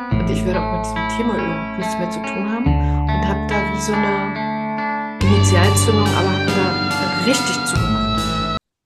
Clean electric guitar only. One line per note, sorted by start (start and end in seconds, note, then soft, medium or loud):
0.00 0.12 B3 medium
0.00 0.12 C4 soft
0.00 0.96 E4 medium
0.11 2.24 A2 medium
0.54 1.80 A3 medium
0.96 2.66 E4 medium
1.39 2.23 C#4 soft
1.82 2.67 A3 medium
2.24 2.66 C#4 soft
2.66 4.79 D3 medium
3.09 4.35 A3 medium
3.51 5.21 E4 medium
3.93 4.77 D4 medium
4.36 5.21 A3 medium
4.78 5.21 D4 medium
5.21 7.33 G2 medium
5.63 7.75 D3 medium
6.05 7.75 G3 soft
6.48 7.31 B3 medium
6.90 7.75 D4 medium
7.33 7.75 B3 medium
7.75 8.57 A2 medium
8.17 8.57 E3 medium